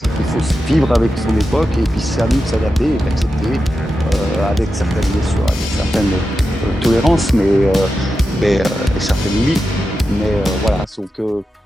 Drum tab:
CC |----------------|----------------|----------------|x---------------|
HH |----------------|----------------|----------------|----x---x---x---|
SD |----o-------o---|----o-----------|----o-------o---|-o--o-------o---|
T2 |-----------oo-o-|---o--------o-o-|-----------oo-o-|----------------|
FT |oooo--o-o-oo-o-o|oo-o--o-o-oo-o-o|oooo--o-o-oo-o-o|----------------|
BD |o---o---o---o---|o---o---o---o---|o---o---o---o---|o-------o-----o-|

CC |----------------|x---------------|
HH |x---x---x---x---|----x---x---x---|
SD |----o-------o---|----o-------o---|
T2 |----------------|----------------|
FT |----------------|----------------|
BD |o-------o-----o-|o-------o-----o-|